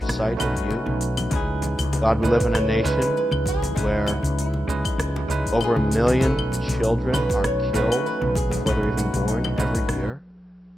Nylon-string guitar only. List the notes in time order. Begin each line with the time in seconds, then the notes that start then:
1.35 G#4
2.25 B4
2.57 C#5
2.86 B4
3.17 B4
3.48 G#4
4.09 F#4
4.40 E4
4.99 D#4
5.64 G#4
6.23 A4
7.15 B4
7.45 C#5
7.76 B4
8.06 B4
8.37 G#4
8.98 F#4
9.28 D#4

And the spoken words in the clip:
sight of you. God, we live in a nation where over a million children are killed before they're even born every year.